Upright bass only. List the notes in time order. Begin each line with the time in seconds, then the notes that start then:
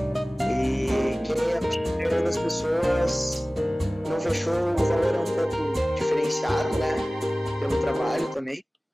Already playing: C2
0.39 C2
0.88 A#1
1.61 F2
1.85 F2
2.34 A#1
2.83 C2
3.56 G2
3.80 G2
4.28 G2
4.77 G#2
5.02 G#2
5.75 D#2
6.48 G#2
6.73 G#2
6.97 G#2
7.70 D#2